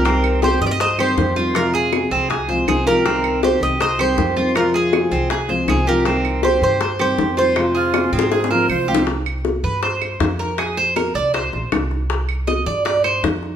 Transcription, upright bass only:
X:1
M:4/4
L:1/8
Q:1/4=159
K:Cm
V:1 name="Upright bass" clef=bass
C,,3 G,,3 F,,2- | F,,3 C,,3 C,,2- | C,,3 C,,3 F,,2- | F,,3 C,,3 C,,2- |
C,,3 G,,3 F,,2- | F,,3 A,,3 C,,2- | C,,3 G,,3 F,,2- | F,,3 C,,2 B,,, C,,2- |
C,,3 G,,3 F,,2 |]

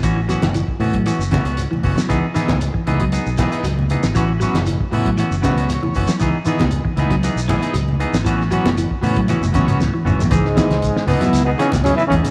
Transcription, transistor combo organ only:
X:1
M:4/4
L:1/16
Q:1/4=117
K:C#m
V:1 name="Transistor combo organ"
z16 | [E,B,D] z [E,B,D] z3 [E,B,D] z3 [E,B,D]2 z4 | [F,B,C] z [F,B,C] z3 [F,B,E] z3 [F,B,C]2 c4 | [E,B,D] z [E,B,D] z3 [E,B,D] z3 [E,B,D]2 z4 |
[F,B,C] z [F,B,C] z3 [F,B,C] z3 [F,B,C]2 z4 | z2 [E,B,D]2 z3 [E,B,E]2 z3 [E,B,D] z3 |]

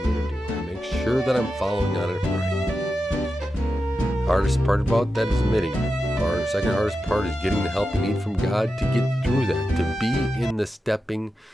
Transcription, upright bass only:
X:1
M:4/4
L:1/8
Q:"Swing" 1/4=137
K:D
V:1 name="Upright bass" clef=bass
D,,4 D,,4 | [K:G] G,,2 F,,2 E,,2 D,,2 | ^C,,2 B,,,2 =C,,2 A,,,2 | B,,, z C,,2 D,,2 E,,2 |
D,,2 =F,, z G,,2 B,,2 | C,2 G,,2 E,, z C,,2 |]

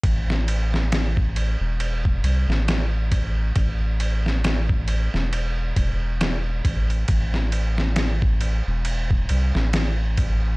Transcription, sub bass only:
X:1
M:4/4
L:1/16
Q:"Swing 16ths" 1/4=68
K:Am
V:1 name="Sub bass" clef=bass
A,,,6- A,,, E,,,3 C,, A,,,4- A,,, | A,,,6- A,,, E,,,3 E,,,4 A,,,2 | A,,,6- A,,, E,,,3 C,, A,,,4- A,,, |]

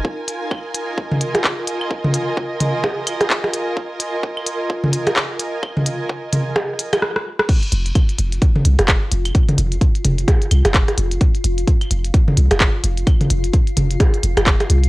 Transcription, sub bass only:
X:1
M:4/4
L:1/16
Q:"Swing 16ths" 1/4=129
K:Fm
V:1 name="Sub bass" clef=bass
z16 | z16 | z16 | z16 |
z2 F,,,2 z2 F,,,2 z2 C,, F,,,2 z F,,,2 | z2 F,,,2 z2 F,,,2 z2 C,, F,,,2 z F,,,2 | z2 F,,,2 z2 F,,,2 z2 C,, F,,,2 z F,,,2 | z2 F,,,2 z2 F,,,2 z2 F,,, F,,,2 z C,,2 |]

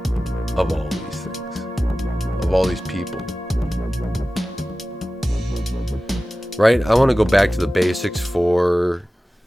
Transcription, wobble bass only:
X:1
M:4/4
L:1/8
Q:"Swing 16ths" 1/4=139
K:Bbm
V:1 name="Wobble bass" clef=bass
B,,,3 D,, z4 | B,,,3 D,, B,,, z3 | B,,,3 D,, z4 | B,,,3 D,, B,,, z3 |
B,,,3 D,, z4 |]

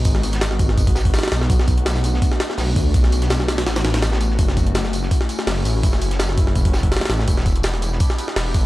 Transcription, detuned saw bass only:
X:1
M:4/4
L:1/8
Q:"Swing 16ths" 1/4=166
K:F#dor
V:1 name="Detuned saw bass" clef=bass
G,,,4 G,,,2 z B,,, | B,,,4 z2 B,,, =D,, | B,,,4 A,,, A,,,3 | F,,,4 z2 F,,, A,,, |
F,,,4 F,,,2 z A,,, | E,,,4 z2 E,,, =G,,, |]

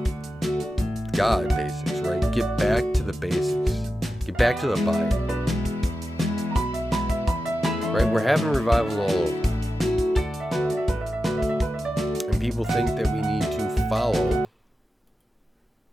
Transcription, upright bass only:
X:1
M:4/4
L:1/8
Q:1/4=166
K:D
V:1 name="Upright bass" clef=bass
D,,4 A,,,4 | D,,4 A,,,4 | D,,4 A,,,4 | E,,4 B,,,4 |
E,,4 B,,,4 | E,,4 A,,4 | D,,4 A,,,4 | D,,4 A,,,4 |
D,,4 A,,,4 | D,,4 A,,,4 |]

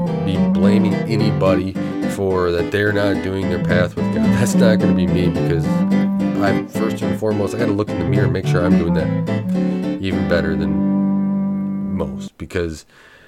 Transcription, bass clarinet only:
X:1
M:4/4
L:1/8
Q:"Swing" 1/4=215
K:Gmix
V:1 name="Bass clarinet" clef=bass
E,2 ^F, G,2 F, E, ^C, | D,2 z6 | z8 | z E,2 z G, A, G,2 |
^F,2 F,2 E, E, D, D, | F, G,6 z | z8 | z C,2 z D, F, ^F, =F, |
E,2 z ^F,4 z | G,8- | G,8 |]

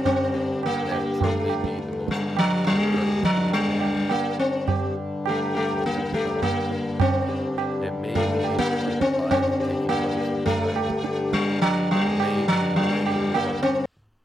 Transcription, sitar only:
X:1
M:4/4
L:1/16
Q:1/4=104
K:none
V:1 name="Sitar"
z2 G2 z2 G2 z8 | z4 G2 z8 z2 | G2 z2 G2 G2 z2 G2 z4 | z2 G2 G2 z4 G2 z4 |
z2 G2 z2 G2 z2 G2 G2 z2 | z4 G2 z4 G2 z4 |]
V:2 name="Sitar"
C4 _B,4 A,6 G,2 | F,2 G,4 F,2 G,4 _B,2 C2- | C2 z2 A,2 A,2 _B,2 A,2 B,4 | C6 z2 A,3 _B,3 C2 |
C4 _B,4 A,6 G,2 | F,2 G,4 F,2 G,4 _B,2 C2 |]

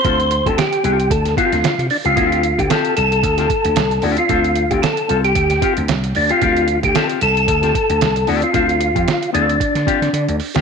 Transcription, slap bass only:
X:1
M:4/4
L:1/16
Q:"Swing 16ths" 1/4=113
K:Dm
V:1 name="Slap bass" clef=bass
D,,3 D,, z2 C,,2 D,,2 z D,, D, C, z ^C,, | D,,3 D,, z2 C,,2 D,,2 z D,, C,,2 D,, z | D,,3 D,, z2 C,,2 D,,2 z D,, C,,2 D,, z | D,,3 D,, z2 C,,2 D,,2 z D,, C,,2 D,, z |
D,,3 F,, z2 D,,2 z D, z D, D, D,, z ^C,, |]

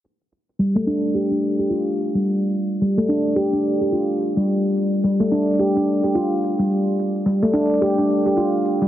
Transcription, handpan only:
X:1
M:4/4
L:1/16
Q:"Swing 16ths" 1/4=108
K:C
V:1 name="Handpan"
z4 G, A, D z G D2 G F z2 G, | z4 G, A, D z G D2 G F z2 G, | z4 G, A, D z G D2 G F z2 G, | z4 G, A, D z G D2 G F z2 G, |]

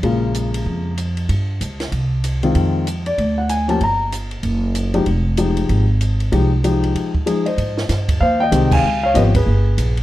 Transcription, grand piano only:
X:1
M:4/4
L:1/8
Q:"Swing" 1/4=191
K:Fm
V:1 name="Grand piano"
z8 | z8 | z3 =d2 ^f ^g =a | b2 z6 |
z8 | z6 z [ce]- | [K:Ab] [ce]3 z [cf] [eg]2 [fa]- | [fa] [df] [_ce] [Ac]4 z |]
V:2 name="Grand piano"
[D,A,B,F]4- [D,A,B,F] z3 | z6 z [E,A,CF]- | [E,A,CF]2 z4 z [F,B,^CG] | z6 z [F,A,EG] |
z2 [F,A,EG]3 z3 | [F,A,EG] z [F,A,EG]3 z [F,A,EA] z | [K:Ab] z6 [E,A,CG]2 | z2 [F,_CDG] z4 z |]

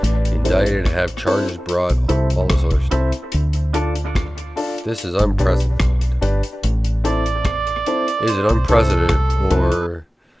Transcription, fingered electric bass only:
X:1
M:4/4
L:1/16
Q:1/4=73
K:Am
V:1 name="Fingered electric bass" clef=bass
A,,,6 z3 B,,, C,,2 C,,2 C,, z | D,,6 z3 G,,, B,,,2 B,,,2 G,,, z | A,,,6 z3 B,,, C,,2 C,,2 C,, z |]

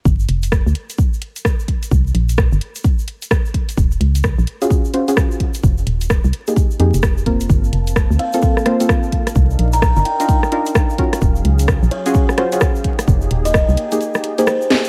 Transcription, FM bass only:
X:1
M:4/4
L:1/16
Q:"Swing 16ths" 1/4=129
K:Gphr
V:1 name="FM bass" clef=bass
G,,,2 F,,,3 D,, z8 z2 | C,,2 B,,,3 G,,, z8 z2 | E,,,2 _D,,3 B,,, z8 z2 | F,,,2 E,,,3 C,, z4 F,, F,,,4- F,,, |
G,,,2 F,,,3 D,, z8 z2 | C,,2 B,,,3 G,,, z8 z2 | E,,,2 _D,,3 B,,, z8 z2 | F,,,2 E,,,3 C,, z8 z2 |]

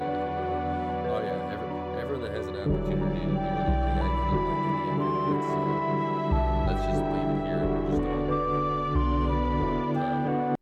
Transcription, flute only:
X:1
M:4/4
L:1/8
Q:"Swing 16ths" 1/4=91
K:Em
V:1 name="Flute"
f6 z2 | z2 g2 b3 c' | b3 a g3 z | z d'2 c' b2 g f |]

